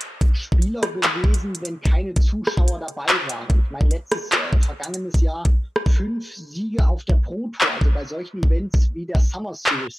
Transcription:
0.01 closed hi-hat
0.21 kick, closed hi-hat
0.52 kick
0.62 closed hi-hat
0.83 cross-stick, closed hi-hat
1.03 clap, closed hi-hat
1.24 kick
1.34 closed hi-hat
1.55 closed hi-hat
1.65 closed hi-hat
1.85 kick, closed hi-hat
2.16 kick, closed hi-hat
2.47 cross-stick
2.57 kick
2.68 closed hi-hat
2.88 closed hi-hat
3.09 clap, closed hi-hat
3.29 closed hi-hat
3.50 kick, closed hi-hat
3.81 kick
3.91 closed hi-hat
4.12 cross-stick, closed hi-hat
4.32 clap, closed hi-hat
4.53 kick
4.63 closed hi-hat
4.83 closed hi-hat
4.94 closed hi-hat
5.14 kick, closed hi-hat
5.45 kick, closed hi-hat
5.76 cross-stick
5.86 kick
6.79 kick
7.09 kick
7.61 clap
7.81 kick
8.43 kick
8.74 kick
9.15 kick
9.66 clap

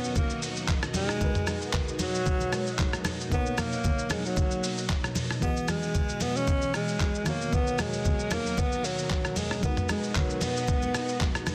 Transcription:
Already playing: D#2 B2 D#3 F#3 B3 C#4 D#4 F#4 A#4
0.04 shaker
0.15 A#3, kick, low conga, shaker
0.30 shaker
0.42 open hi-hat, shaker
0.56 shaker
0.68 kick, clap, high conga, shaker
0.83 cross-stick, shaker
0.94 G#3, open hi-hat, high conga, shaker
1.09 cross-stick, shaker
1.18 G#3 D#4 F#4, kick, low conga, shaker
1.23 A#4 B4
1.35 mid tom, shaker
1.47 cross-stick, open hi-hat, high conga, shaker
1.61 shaker
1.73 kick, clap, low conga, shaker
1.88 shaker
1.99 F#3, open hi-hat, high conga, shaker
2.15 shaker
2.26 kick, low conga, shaker
2.40 high conga, shaker
2.52 G#3 D#4 F#4 A#4 C#5, cross-stick, open hi-hat, shaker
2.67 shaker
2.79 kick, clap, high conga, shaker
2.93 cross-stick, shaker
3.05 cross-stick, open hi-hat, high conga, shaker
3.20 shaker
3.29 B2 F#3 A#3 D#4, kick, low conga, shaker
3.33 B3 A#4 C#5
3.46 shaker
3.58 A#3, cross-stick, open hi-hat, high conga, shaker
3.72 shaker
3.84 kick, low conga, shaker
3.98 shaker
4.10 G#3, cross-stick, open hi-hat, high conga, shaker
4.25 F#3, shaker
4.36 kick, low conga, shaker
4.51 shaker
4.64 open hi-hat, shaker
4.77 shaker
4.89 kick, clap, high conga, shaker
5.04 cross-stick, shaker
5.15 open hi-hat, high conga, shaker
5.31 cross-stick, shaker
5.40 E3 G#3 B3 F#4, kick, low conga, shaker
5.44 G#4 D#5
5.56 shaker
5.68 G#3, cross-stick, open hi-hat, high conga, shaker
5.83 shaker
5.95 kick, low conga, shaker
6.09 shaker
6.20 B3, open hi-hat, high conga, shaker
6.36 C#4, shaker
6.47 kick, low conga, shaker
6.62 shaker
6.74 G#3, cross-stick, open hi-hat, shaker
6.88 shaker
7.00 kick, clap, high conga, shaker
7.15 shaker
7.24 D#2 D#3 F#3 A#3 B3 F#4 A#4, cross-stick, open hi-hat, high conga, shaker
7.28 A#4 C#5
7.41 shaker
7.53 B3, kick, low conga, shaker
7.67 shaker
7.78 G#3, cross-stick, open hi-hat, high conga, shaker
7.93 shaker
8.05 kick, low conga, shaker
8.19 shaker
8.31 A#3, cross-stick, open hi-hat, high conga, shaker
8.46 shaker
8.57 B3, kick, low conga, shaker
8.72 shaker
8.84 F#3, open hi-hat, shaker
8.98 shaker
9.10 kick, clap, high conga, shaker
9.25 cross-stick, shaker
9.36 G#3, open hi-hat, high conga, shaker
9.51 cross-stick, shaker
9.61 B2 G#3 B3 D#4 F#4, kick, low conga, shaker
9.65 A#4 B4
9.77 mid tom, shaker
9.89 G#3, cross-stick, open hi-hat, high conga, shaker
10.03 shaker
10.15 F#3, kick, clap, low conga, shaker
10.30 shaker
10.41 B3, open hi-hat, high conga, shaker
10.57 shaker
10.68 kick, low conga, shaker
10.82 high conga, shaker
10.95 cross-stick, open hi-hat, shaker
11.09 shaker
11.21 kick, clap, high conga, shaker
11.35 cross-stick, shaker
11.46 cross-stick, open hi-hat, high conga, shaker

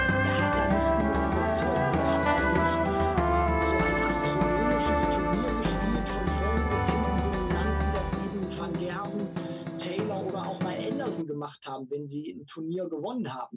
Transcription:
Already playing: G3 C4 D4 G4 C5 D5
0.09 G2 C4, pandeiro
0.23 G3 C4 D4 G4 C5 D5, pandeiro
0.37 D4 G4 C5 D5, pandeiro
0.51 B1 G3 A3 E4 G4 C5 D5, pandeiro
0.69 C#2 C#3 E4 G4 A4 C#5 E5, pandeiro
0.85 A4 C#5 E5, pandeiro
0.99 C#4, muted cavaquinho stroke, pandeiro
1.13 C#2 G3 A3 E4 A4 C#5 E5, pandeiro
1.30 E2 C#3 A3 G4 A4 C#5 E5, pandeiro
1.46 A4 C#5 E5, pandeiro
1.61 G3 A3 B3 E4, muted cavaquinho stroke, pandeiro
1.74 C#3 A4 C#5 E5, pandeiro
1.92 E2 C#3 G3 A3 C#4 E4 G4 A4 B4 C#5 E5, pandeiro
2.07 A4 C#5 E5, pandeiro
2.23 D4, pandeiro
2.36 C#2 G3 A3 E4 A4 C#5 E5, pandeiro
2.55 E2 C#3 E4, pandeiro
2.70 A4 C#5 E5, pandeiro
2.84 G3 A3 E4 G4 A4 C#5 E5, pandeiro
2.99 E2 A4 C#5 E5, pandeiro
3.17 D2 D3 A3 C4 F4 A4 C5 D5, pandeiro
3.33 A4 C5 D5, pandeiro
3.46 A3 C4 E4 F4, muted cavaquinho stroke, pandeiro
3.60 D2 A4 C5 D5, pandeiro
3.77 A1 A2 D4 F4 A4 C5 D5, pandeiro
3.93 A3 C4 F4 A4 C5 D5, pandeiro
4.08 muted cavaquinho stroke, pandeiro
4.22 D3 A4 C5 D5, pandeiro
4.40 A1 D3 F4 A4 C5 D5, pandeiro
4.56 A3 C4 F4 A4 C5 D5, pandeiro
4.71 pandeiro
4.84 D2 A3 C4 F4 A4 C5 D5, pandeiro
5.03 A1 A2, pandeiro
5.18 A4 C5 D5, pandeiro
5.33 A3 C4 F4 A4 C5 D5, pandeiro
5.47 A1 A4 C5 D5, pandeiro
5.64 G1 G2 G3 B3 D4 G4 B4 D5, pandeiro
5.80 G3 B3 D4 G4 B4 D5, pandeiro
5.94 muted cavaquinho stroke, pandeiro
6.08 G1 G4 B4 D5, pandeiro
6.26 D2 D3 G3 B3 D4 G4 A4 B4 D5, pandeiro
6.42 G4 B4 D5, pandeiro
6.56 G3 B3 D4, muted cavaquinho stroke, pandeiro
6.70 G2 G4 B4 D5, pandeiro
6.87 D2 G2 D4 G4 B4 D5, pandeiro
7.03 G3 B3 D4 G4 B4 D5, pandeiro
7.18 pandeiro
7.32 G1 G4 B4 D5, pandeiro
7.50 D2 D3 G3 B3 D4 G4, pandeiro
7.65 G4 B4 D5, pandeiro
7.79 G3 B3 D4 G4 B4 D5, pandeiro
7.94 G1 G4 B4 D5, pandeiro
8.11 A2 G3 C4 E4, pandeiro
8.28 pandeiro
8.42 G3 C4 E4, pandeiro
8.56 G3 C4 E4, pandeiro
8.74 E3, pandeiro
8.91 pandeiro
9.04 G3 C4 E4, pandeiro
9.19 pandeiro
9.36 A2 F3 C4 E4, pandeiro
9.53 pandeiro
9.66 F3 C4 E4, pandeiro
9.81 pandeiro
9.99 A2, pandeiro
10.15 pandeiro
10.29 F3 C4 E4, pandeiro
10.44 pandeiro
10.61 A#2 A3 D4 E4, pandeiro
10.77 A3 D4 E4, pandeiro
10.91 pandeiro
11.06 A3 D4 E4, pandeiro

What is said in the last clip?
er hat da nicht immer überzeugt und er hat auch nicht so ein astronomisches Turnier gespielt, von vorne bis hinten dominant, wie das eben Van Gerven, Taylor oder auch mal Anderson gemacht haben, wenn sie ein Turnier gewonnen haben.